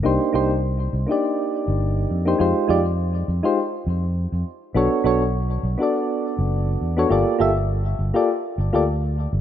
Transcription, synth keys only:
0.03 A#3 D4 D#4 G4 C5
0.33 A#3 D4 D#4 G4 C5
1.07 A#3 D4 D#4
1.11 G4 D5
2.25 A#3 D4 D#4 G4 C5
2.38 G#3 D#4 F4 G4 C5
2.68 G#3 D#4 F4 G4 D5
3.43 G#3 D#4 F4 G4 C5
4.74 B3 D4 F#4 A4 C#5
5.04 B3 D4 F#4 A4 C#5
5.78 B3 D4 F#4 A4
5.83 D5
6.97 B3 D4 F#4 A4 C#5
7.09 A#3 F4 G4 A4 D5
7.38 A#3 F4 G4 A4 E5
8.14 A#3 F4 G4 A4 D5
8.73 A#3 F4 G4 A4 D5

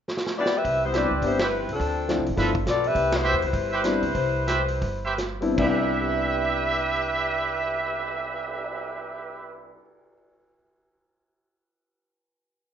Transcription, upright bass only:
0.65 C2
1.11 C#2
1.22 G1
1.68 C2
1.80 D2
2.18 C2
2.29 F#1
2.37 G1
2.66 B1
2.95 C2
3.33 E2
3.43 C#2
3.53 G1
4.03 C#2
4.15 C2
4.82 G1
5.58 C2

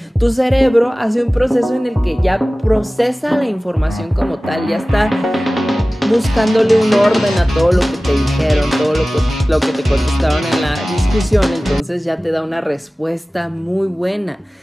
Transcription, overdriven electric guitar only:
3.88 G#2
4.44 F#2
4.67 G#2
4.89 C#3
5.02 F#2
5.12 F#2
5.34 F#2
5.69 G#2
6.24 F#2
6.47 G#2
6.69 F#2
6.82 C3
6.92 C3
7.15 C3
7.27 G#2
7.49 C#3
8.05 B2
8.27 C#3
8.50 F#3
8.62 B2
8.72 B2
8.95 B2
9.30 C#3
9.86 B2
10.08 C#3
10.30 F#3
10.42 B2
10.53 B2
10.75 F#2
11.10 G#2
11.66 F#2

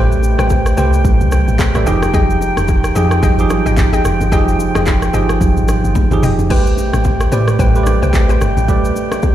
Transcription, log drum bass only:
Already playing: A1
0.39 A1
0.77 C2
1.05 A1
1.21 C2
1.48 A1
1.75 A1
1.87 F1
2.14 F1
2.57 F1
2.96 F2
3.23 G1
3.66 G#1
3.77 G1
4.05 F1
4.21 G1
4.32 F1
4.75 F1
5.14 G1
5.41 F1
5.57 G#1
5.84 G1
6.12 G1
6.23 F1
6.50 A1
6.93 A1
7.32 A2
7.59 A1
8.02 C2
8.14 A1
8.41 G1
8.57 A1

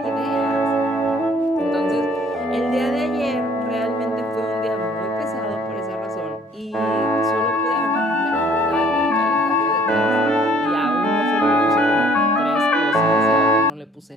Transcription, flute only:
0.03 A5
1.55 A5
2.35 F5
3.21 E5
4.11 E5
6.73 A5
10.64 G#5
12.93 A5

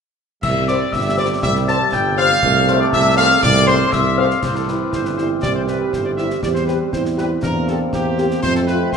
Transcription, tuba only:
0.43 C2
0.93 G1
1.43 C2
1.93 G1
2.43 C2
2.93 C2
3.43 C2
3.93 C2
4.43 C2
4.93 G1
5.44 C2
5.93 G1
6.43 E2
6.93 E2
7.43 E2
7.93 E2
8.43 F2
8.93 C2

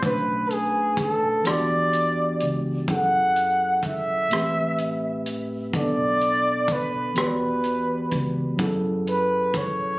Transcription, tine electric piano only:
0.01 B2 A3 C#4
0.05 D4 B4
1.43 E3 B3 D4
1.47 F#4 G4
2.86 F#3 C#4 E4
2.91 G#4 A4
4.29 A2 A3 C4
4.33 G4 B4
5.72 B2 B3 D4
5.76 A4 D5
7.14 E3 B3 F#4 G4
7.19 C#5
7.26 D5
8.56 F#3 C#4 E4
8.61 G#4 A4

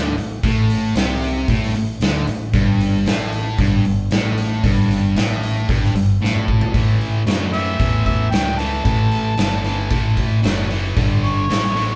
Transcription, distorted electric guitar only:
Already playing: D3
0.17 A2
0.44 A2
0.96 C3
1.49 A2
1.76 A2
2.02 D3
2.28 A2
2.54 G2
3.07 A2
3.60 G2
3.86 G2
4.12 A2
4.64 G2
5.17 A2
5.69 G2
5.96 G2
6.22 A2
6.74 A2 E3
7.27 A2 F#3
7.53 A2 E3
7.79 A2 E3
8.31 A2 F#3
8.59 A2 E3
8.84 A2 E3
9.38 A2 F#3
9.64 A2 E3
9.91 A2 E3
10.43 A2 F#3
10.70 A2 E3
10.97 G2 D3
11.49 G2 E3
11.76 G2 D3

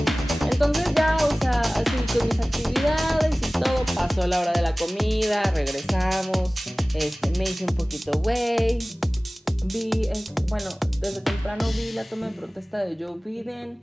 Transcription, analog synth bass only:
0.18 D2
0.30 E2
0.41 D2
0.63 A1
0.74 A1
0.86 A1
1.08 A1
1.19 A1
1.30 A1
1.53 A1
1.64 A1
1.75 A1
1.98 A1
2.09 B1
2.20 A1
2.42 F1
2.54 F1
2.65 F1
2.87 F1
2.98 F1
3.09 F1
3.32 F1
3.43 F1
3.54 F2
3.77 F1
3.88 F2
3.99 F1

